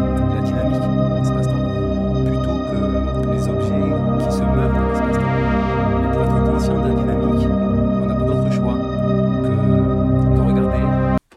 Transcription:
0.00 7.34 C2 medium
0.00 7.34 G2 medium
0.00 11.18 C3 medium
0.00 11.18 G3 medium
0.00 5.09 A#3 medium
0.00 3.13 C4 medium
0.00 7.33 D#5 medium
0.55 1.41 D#3 soft
1.01 6.46 C3 medium
2.85 10.74 A#3 medium
7.35 11.18 C2 medium
7.35 11.18 G2 medium
7.35 11.18 D#5 medium
8.34 11.18 C4 medium

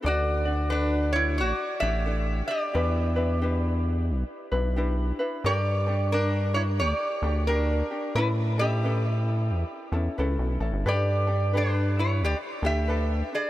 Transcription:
0.02 1.41 D2 medium
0.02 0.45 D4 medium
0.02 0.45 F#4 medium
0.02 0.45 A4 medium
0.02 0.44 D5 medium
0.02 0.72 D5 medium
0.07 0.69 F#4 medium
0.45 0.70 D4 soft
0.45 0.71 F#4 soft
0.45 0.70 D5 soft
0.70 1.82 D4 medium
0.70 1.11 D4 medium
0.70 1.82 F#4 medium
0.70 1.80 A4 soft
0.70 1.12 B4 medium
1.13 1.38 E4 medium
1.13 1.38 C#5 medium
1.38 1.53 A1 loud
1.38 1.79 F#4 medium
1.38 1.49 C#5 medium
1.49 1.80 D5 medium
1.80 2.42 A1 medium
1.80 2.05 D4 soft
1.80 2.45 G4 medium
1.80 2.06 D5 medium
1.80 2.47 E5 medium
2.06 2.49 D4 medium
2.06 2.48 A4 soft
2.06 2.47 D5 medium
2.48 2.73 D4 soft
2.48 3.39 G4 medium
2.48 3.37 D5 medium
2.48 2.74 D5 soft
2.74 4.12 E2 loud
2.74 3.16 D4 medium
2.74 3.16 E4 medium
2.74 3.16 G4 medium
2.74 3.15 B4 medium
3.16 3.40 D4 soft
3.16 3.42 E4 soft
3.16 3.41 B4 medium
3.41 4.53 D4 medium
3.41 4.51 E4 medium
3.41 4.76 G4 medium
3.41 4.50 B4 medium
4.11 4.24 B1 loud
4.52 5.12 B1 medium
4.52 4.76 D4 soft
4.52 4.76 E4 soft
4.52 4.77 B4 medium
4.76 5.19 D4 medium
4.76 5.19 E4 medium
4.76 5.19 G4 medium
4.76 5.18 B4 medium
5.19 5.44 D4 soft
5.19 5.45 E4 soft
5.19 5.44 B4 medium
5.44 6.81 G2 medium
5.44 5.87 D4 medium
5.44 5.87 G4 medium
5.44 6.09 G4 medium
5.44 5.86 A4 medium
5.44 5.87 A#4 medium
5.44 6.13 D5 medium
5.87 6.12 D4 soft
5.87 6.12 G4 soft
5.87 6.12 A4 medium
6.12 7.23 D4 medium
6.12 6.52 D4 medium
6.12 7.22 G4 medium
6.12 6.56 A#4 medium
6.12 7.22 A#4 medium
6.54 6.63 E4 medium
6.54 6.61 C#5 medium
6.80 6.94 D2 medium
6.80 7.44 G4 medium
6.80 6.91 C#5 medium
6.91 7.48 D5 medium
7.22 7.83 D2 loud
7.22 7.47 D4 soft
7.22 7.47 G4 soft
7.22 7.48 A4 soft
7.47 7.90 D4 medium
7.47 8.12 D4 medium
7.47 7.89 G4 medium
7.47 8.15 A#4 medium
7.47 7.90 A#4 medium
7.91 8.16 D4 soft
7.91 8.16 G4 soft
8.15 9.52 A2 loud
8.15 8.58 C#4 medium
8.15 8.58 E4 medium
8.15 8.29 E4 medium
8.15 8.57 A4 medium
8.15 8.27 B4 medium
8.15 8.57 B4 medium
8.58 8.83 C#4 soft
8.58 8.83 E4 soft
8.58 10.58 G4 medium
8.58 8.83 A4 soft
8.58 10.57 E5 loud
8.83 9.93 C#4 medium
8.83 9.92 E4 medium
8.83 9.92 A4 medium
8.83 9.92 B4 medium
9.51 9.64 E2 loud
9.92 10.09 E2 loud
9.92 10.17 C#4 soft
9.92 10.18 E4 medium
9.92 10.17 A4 medium
10.18 10.37 C#2 medium
10.18 10.60 C#4 medium
10.18 10.61 E4 medium
10.18 10.59 A4 medium
10.18 10.60 B4 medium
10.39 10.58 B1 medium
10.60 10.72 A1 medium
10.60 10.86 C#4 soft
10.60 10.86 E4 soft
10.60 10.86 A4 soft
10.73 10.84 G1 medium
10.86 12.23 G2 loud
10.86 11.28 D4 medium
10.86 11.27 G4 medium
10.86 11.51 G4 medium
10.86 11.26 A4 medium
10.86 11.28 B4 medium
10.86 11.56 D5 medium
11.27 11.53 D4 soft
11.27 11.53 G4 soft
11.27 11.53 A4 medium
11.53 12.63 D4 medium
11.53 11.94 D4 medium
11.53 12.62 G4 medium
11.53 12.61 A4 medium
11.53 12.63 B4 medium
11.58 11.99 B4 medium
11.99 12.21 E4 medium
11.99 12.21 C#5 medium
12.21 12.35 D2 loud
12.21 12.35 G4 medium
12.25 12.36 D5 medium
12.62 13.23 D2 loud
12.62 12.87 D4 soft
12.62 12.87 G4 soft
12.62 13.27 G4 medium
12.62 12.88 A4 soft
12.62 13.34 E5 medium
12.88 13.31 D4 medium
12.88 13.31 G4 medium
12.88 13.31 A4 medium
12.88 13.30 B4 medium
13.33 13.50 D4 soft
13.33 13.50 G#4 medium
13.33 13.50 D5 medium

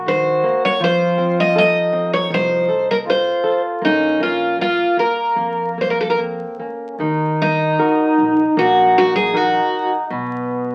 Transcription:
0.00 0.28 A#1 medium
0.00 0.77 F#4 loud
0.06 0.42 D#3 medium
0.06 0.65 C5 medium
0.44 0.80 A#3 medium
0.65 0.81 C#5 medium
0.80 1.78 F2 medium
0.80 2.29 F3 medium
0.80 1.57 F4 loud
0.80 1.40 C5 loud
1.18 1.54 C4 medium
1.40 1.57 D#5 loud
1.56 3.11 D#4 loud
1.56 1.92 A4 medium
1.56 2.13 D#5 loud
1.93 2.29 C4 medium
2.14 2.30 C#5 medium
2.30 3.29 C2 medium
2.30 2.67 F3 medium
2.30 2.90 C5 loud
2.69 3.05 A4 medium
2.91 2.96 A#4 medium
3.06 3.43 C4 soft
3.06 3.84 F4 loud
3.10 3.61 C5 medium
3.44 3.81 A4 soft
3.82 4.82 A#1 medium
3.82 4.19 A#3 medium
3.82 4.61 C#4 medium
3.82 4.22 D#4 medium
4.20 4.57 A#3 medium
4.20 4.57 F4 medium
4.59 4.96 A#3 soft
4.59 6.15 A#3 medium
4.59 4.96 F4 medium
4.97 5.35 A#3 soft
4.97 5.77 A#4 medium
5.36 6.42 F2 medium
5.36 5.75 A#3 soft
5.78 6.17 A#3 soft
5.78 5.90 C5 medium
5.90 5.99 A#4 medium
6.01 6.09 A4 medium
6.10 6.19 A#4 medium
6.18 6.58 A#3 soft
6.18 6.61 C4 medium
6.59 6.98 A#3 soft
6.59 6.96 C#4 medium
6.99 7.76 D#2 medium
6.99 7.76 D#3 medium
6.99 10.07 D#4 loud
7.42 8.54 D#4 medium
7.79 8.41 D#4 soft
7.79 8.42 F#4 soft
7.79 8.42 A#4 soft
8.18 8.43 A#1 medium
8.57 9.57 A#1 loud
8.57 9.32 A#3 medium
8.57 8.97 F#4 medium
8.98 9.15 F#4 medium
9.16 9.37 G#4 medium
9.33 9.95 D#4 soft
9.33 9.95 F#4 soft
9.33 9.93 F#4 medium
9.33 9.96 A#4 medium
10.10 10.74 B1 medium
10.10 10.74 B2 medium
10.10 10.74 B3 loud

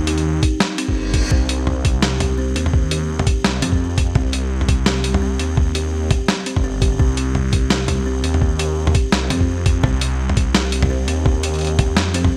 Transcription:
0.00 0.42 D#2 medium
0.07 0.24 G4 medium
0.07 closed hi-hat medium
0.18 closed hi-hat soft
0.43 kick loud
0.43 closed hi-hat medium
0.60 snare loud
0.60 reverse cymbal medium
0.78 0.94 C4 medium
0.78 closed hi-hat medium
0.88 1.31 G1 medium
0.88 kick medium
1.14 kick medium
1.14 closed hi-hat medium
1.31 2.55 C2 loud
1.31 1.48 C4 medium
1.31 kick loud
1.49 closed hi-hat medium
1.67 mid tom medium
1.85 kick loud
1.85 closed hi-hat medium
2.02 2.36 G4 medium
2.02 snare loud
2.20 closed hi-hat medium
2.20 mid tom medium
2.38 2.54 C4 medium
2.56 3.26 D#2 medium
2.56 2.73 C4 medium
2.56 closed hi-hat medium
2.66 mid tom medium
2.73 kick loud
2.91 3.08 G4 medium
2.91 closed hi-hat medium
3.19 mid tom medium
3.27 kick loud
3.27 closed hi-hat medium
3.44 3.64 C2 medium
3.44 snare loud
3.62 4.14 F2 medium
3.62 3.79 C4 loud
3.62 closed hi-hat medium
3.62 mid tom medium
3.72 kick medium
3.98 kick loud
3.98 closed hi-hat medium
4.15 5.39 C2 loud
4.15 4.32 C4 medium
4.15 kick loud
4.15 mid tom medium
4.33 closed hi-hat medium
4.61 mid tom soft
4.69 kick loud
4.69 closed hi-hat medium
4.86 5.20 G4 medium
4.86 snare loud
5.04 closed hi-hat medium
5.14 mid tom medium
5.22 5.38 C4 medium
5.39 6.10 D#2 medium
5.39 5.57 C4 medium
5.39 closed hi-hat medium
5.57 kick loud
5.57 mid tom soft
5.75 5.92 G4 medium
5.75 closed hi-hat medium
6.11 kick loud
6.11 closed hi-hat medium
6.11 mid tom medium
6.28 snare loud
6.46 6.62 C4 medium
6.46 closed hi-hat medium
6.56 6.99 G1 medium
6.56 kick medium
6.56 mid tom medium
6.64 6.80 C4 medium
6.81 6.98 G4 medium
6.81 kick loud
6.81 closed hi-hat medium
6.99 8.23 C2 loud
6.99 7.16 C4 medium
6.99 kick loud
7.17 closed hi-hat medium
7.35 mid tom soft
7.53 kick loud
7.53 closed hi-hat medium
7.70 8.04 G4 medium
7.70 snare loud
7.88 closed hi-hat medium
7.88 mid tom medium
8.06 8.22 C4 medium
8.23 8.94 D#2 medium
8.23 8.41 C4 medium
8.23 closed hi-hat medium
8.34 mid tom medium
8.42 kick loud
8.59 8.76 G4 medium
8.59 closed hi-hat medium
8.87 mid tom medium
8.95 kick loud
8.95 closed hi-hat medium
9.12 9.32 C2 medium
9.12 snare loud
9.30 9.83 F2 medium
9.30 9.47 C4 loud
9.30 closed hi-hat medium
9.30 mid tom medium
9.41 kick medium
9.66 kick loud
9.66 closed hi-hat medium
9.83 11.07 C2 loud
9.83 10.00 C4 medium
9.83 kick loud
9.83 mid tom medium
10.01 closed hi-hat medium
10.29 mid tom medium
10.37 kick loud
10.37 closed hi-hat medium
10.55 10.89 G4 medium
10.55 snare loud
10.72 closed hi-hat medium
10.82 mid tom medium
10.90 11.06 C4 medium
11.08 11.98 D#2 medium
11.08 11.25 C4 medium
11.08 closed hi-hat medium
11.26 kick loud
11.26 mid tom medium
11.43 11.60 G4 medium
11.43 closed hi-hat medium
11.54 closed hi-hat soft
11.55 closed hi-hat soft
11.59 closed hi-hat soft
11.61 closed hi-hat soft
11.65 closed hi-hat soft
11.67 closed hi-hat soft
11.79 kick loud
11.79 closed hi-hat medium
11.79 mid tom medium
11.97 12.31 F2 medium
11.97 snare loud
12.14 12.31 C4 loud
12.14 closed hi-hat medium
12.24 kick medium
12.24 mid tom medium

